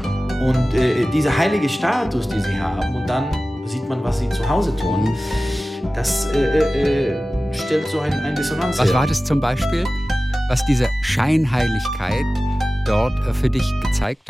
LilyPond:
<<
  \new Staff \with { instrumentName = "Mandolin" } { \time 4/4 \key g \major \tempo 4 = 120 d''8 fis''8 e''8 e''8 d''8 d''4 r8 | r8 fis''16 g''8. g''8 a''8 b''4 r8 | r8 g''16 a''8. a''8 bes''8 bes''4 r8 | e''8 g''8 e''8 b'4. e''8 b''8 |
g''8 fis''8 e''8 d''4. e''8 b''8 | g''8 fis''8 g''8 b''4. g''8 d'''8 | bes''8 a''8 g''8 ees''4. ees''8 b''8 | }
  \new Staff \with { instrumentName = "Steel-string acoustic guitar" } { \time 4/4 \key g \major << { b'4 d'8 g'4 d'8 g'8 c'16 d'16 | b'4 d'8 g'4 d'8 g'8 d'8 | bes'4 ees'8 g'4 ees'8 g'8 <g e' g' b'>8~ | <g e' g' b'>8 e'8 g'4 e'8 g'8 e'8 b'8 |
r1 | r1 | r1 | } \\ { <g, g>8 g4. g2 | g,8 g4. g2 | g,8 g4. g4. g,8 | g4. g2 g,8~ |
g,1 | r1 | r1 | } >> }
  \new Staff \with { instrumentName = "Upright bass" } { \clef bass \time 4/4 \key g \major g,,4. d,4 d,8 r4 | g,,4. d,4 d,8 r4 | g,,4. bes,,4 bes,,8 r8 g,,8~ | g,,4. b,,4 b,,8 r4 |
g,,2 g,,4 g,,4 | g,,2 g,,4 g,,4 | g,,2 g,,4 g,,8 g,,8 | }
>>